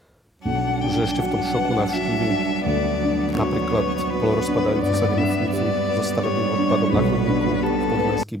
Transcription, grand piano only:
0.45 B1
0.82 D4
1.20 F#4
1.56 B4
1.94 F#4
2.29 D4
2.66 D2
3.04 D4
3.39 F#4
3.76 B4
4.11 F#4
4.47 D4
4.82 G2
5.17 D4
5.53 G4
5.89 B4
6.24 G4
6.58 D4
6.93 B1
7.28 D4
7.63 G4
7.97 B4

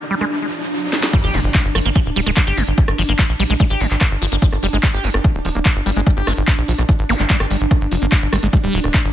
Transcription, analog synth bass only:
1.24 G1
1.34 F1
1.44 G1
1.65 G1
1.75 G1
1.85 G1
2.06 D1
2.16 D1
2.26 D1
2.47 G1
2.57 G1
2.68 G1
2.88 G1
2.98 G1
3.09 G1
3.29 A#1
3.39 A#1
3.50 A#1
3.70 G#1
3.81 G#1
3.91 G#1
4.11 G1
4.22 G1
4.32 G1
4.52 G1
4.63 F1
4.73 G1
4.94 G1
5.04 G1
5.14 G1
5.35 D1
5.45 D1
5.55 D1
5.76 G1
5.86 G1
5.96 G1
6.17 G1
6.27 G1
6.37 G1
6.58 A#1
6.68 A#1
6.78 A#1
6.99 G#1
7.09 G1
7.20 G1
7.40 G1
7.50 G1
7.61 G1
7.81 G1
7.92 F1
8.02 G1
8.22 G1
8.33 G1
8.43 G1
8.63 D1
8.74 D1
8.84 D1
9.05 G1

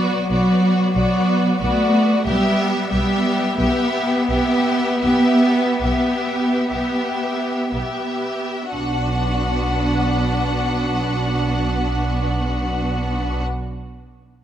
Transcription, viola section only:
Already playing: B3
0.31 B3
0.96 B3
1.61 B3
2.27 B3
2.94 B3
3.60 B3
4.29 B3
5.03 B3
5.83 B3
6.72 B3
7.74 B3
8.74 D4

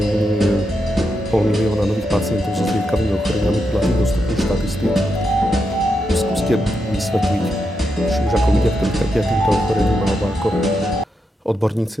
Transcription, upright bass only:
Already playing: G#1
0.12 G1
0.40 F#1
0.69 E1
0.97 E2
1.14 muted upright bass stroke
1.26 A1
1.54 C#2
1.82 D2
2.01 muted upright bass stroke
2.11 E2
2.39 F#2
2.67 E2
2.96 D#2
3.25 D2
3.53 C2
3.82 B1
4.11 A1
4.28 muted upright bass stroke
4.38 E1
4.68 F#1
4.96 G1
5.24 A1
5.52 C#2
5.69 muted upright bass stroke
5.81 D2
6.09 E2
6.26 muted upright bass stroke
6.38 B2
6.66 A2
6.94 G2
7.23 F#2
7.51 E2
7.79 D2
8.08 C#2
8.36 B1
8.65 A1
8.93 G#1
9.22 G1
9.51 A1
9.60 G1
9.70 E1
9.79 B1
9.96 muted upright bass stroke
10.07 D2
10.35 E2
10.63 G#2
10.92 A2

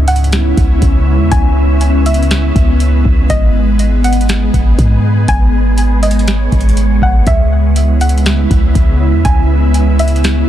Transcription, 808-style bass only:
Already playing: C#2
0.57 C#2
0.82 C#2
1.19 E2
1.32 C#2
2.56 C#2
3.05 C#2
3.30 G#1
4.54 G#1
4.79 G#2
5.28 G#1
6.52 G#1
7.02 G#1
7.27 C#2
8.51 C#2
8.75 C#2
9.13 E2
9.25 C#2

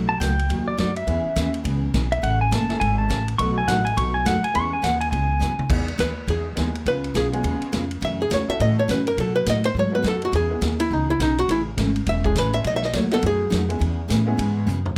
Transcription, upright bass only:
Already playing: B1
0.21 C#2
0.50 D#2
0.79 F#2
1.07 E2
1.26 muted upright bass stroke
1.36 D#2
1.65 C#2
1.94 B1
2.23 A1
2.52 F#1
2.81 G#1
3.10 A1
3.39 B1
3.68 A1
3.97 B1
4.26 F#2
4.55 E2
4.84 D#2
5.12 C#2
5.41 F#2
5.58 muted upright bass stroke
5.69 E2
5.99 D#2
6.28 E2
6.57 D#2
6.86 C#2
7.15 B1
7.44 D#2
7.61 muted upright bass stroke
7.73 F2
8.02 F#2
8.31 E2
8.48 muted upright bass stroke
8.60 A2
8.89 F#2
9.17 B2
9.47 A2
9.75 G#2
10.04 F#2
10.33 E2
10.61 D#2
10.91 C#2
11.20 B1
11.48 A1
11.77 G#1
12.07 E1
12.36 A1
12.64 B1
12.94 D#2
13.23 F#2
13.52 F2
13.81 E2
14.10 A2
14.38 G#2
14.66 F#2

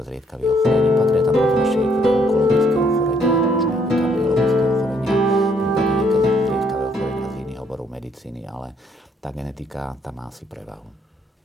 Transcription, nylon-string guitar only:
0.65 C3 A3 E4 G4
1.34 C4 G4 B4
1.56 A3
2.03 C4 G4 B4
2.50 D3 A3 C4 F4
3.20 F3 B3 E4
3.43 G2
3.90 F3 B3 E4
4.36 C3 G3 A3 E4
5.06 G3 A3 E4
5.30 G2
5.77 G3 A3 E4
6.23 C3 G3 A3 E4
6.94 G3 A3 E4
7.17 G2
7.64 G3 A3 E4

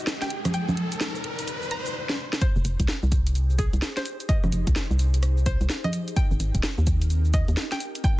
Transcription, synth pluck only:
0.22 G5
0.54 G5
1.71 A#5
2.42 C5
3.58 G#4
3.97 C5
4.29 D#5
5.46 C5
5.84 D#5
6.16 G5
7.34 D#5
7.72 G5
8.04 G5

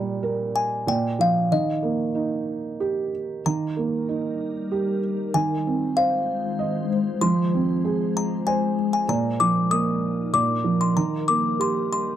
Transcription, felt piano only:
Already playing: A#2 G3
0.23 A#4
0.87 A#2
1.19 F3
1.52 D#3
1.83 A#3
2.15 D#4
2.80 G4
3.46 D#3
3.77 A#3
4.09 D#4
4.72 G4
5.34 D#3
5.67 C4
5.97 C5
6.59 D#5
7.21 F3
7.54 C4
7.84 G#4
8.47 C5
9.08 A#2
9.40 F3
9.71 A#3
10.33 A#2
10.64 F3
10.97 D#3
11.28 A#3
11.59 G4

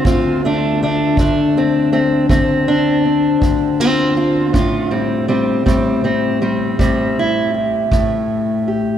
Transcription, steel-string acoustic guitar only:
0.04 D2 C4 F4
0.45 A3 D4
0.82 A3 D4
1.18 D2 A3 D4
1.57 A3 C4
1.92 A3 C4
2.30 D2 A3 C4
2.68 D4
3.05 C4
3.41 D2
3.80 C4 F4
4.17 C4 F4
4.53 A2 C#4 F4
4.91 G3 C4
5.28 G3 C4
5.66 A2 G3 C4
6.04 G3 C4
6.42 G3 C4
6.79 A2 G3 C4
7.19 E4
7.54 G4
7.91 A2 A3
8.68 G4

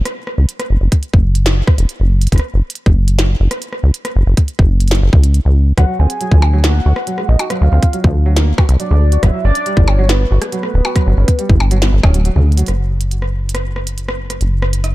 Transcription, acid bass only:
0.38 C#2
0.70 F#1
0.81 F#1
1.14 F#1
1.78 E1
2.00 F#1
2.32 F#1
2.54 F#1
2.86 F#1
3.40 F#1
3.83 C#2
4.16 F#1
4.27 F#1
4.59 F#1
5.02 F#1
5.13 C#2
5.45 C#2
5.78 D2
5.99 D2
6.32 D2
6.86 D2
7.29 A#1
7.61 D2
7.72 D2
8.04 D2
8.69 C2
8.91 D2
9.23 G1
9.45 G1
9.77 G1
10.31 G1
10.74 D1
11.06 G1
11.17 G1
11.50 G1
11.93 G1
12.03 D1
12.36 D2
12.68 F#1
14.41 F#1

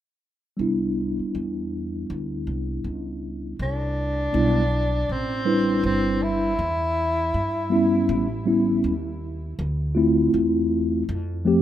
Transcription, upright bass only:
0.59 C2
1.19 muted upright bass stroke
1.35 E2
2.10 D2
2.47 C2
2.84 C#2
3.59 C2
4.34 B1
5.09 A1
5.83 G1
6.59 E2
7.34 G2
8.09 A1
8.84 D#2
9.59 D2
10.34 E2
11.09 F2

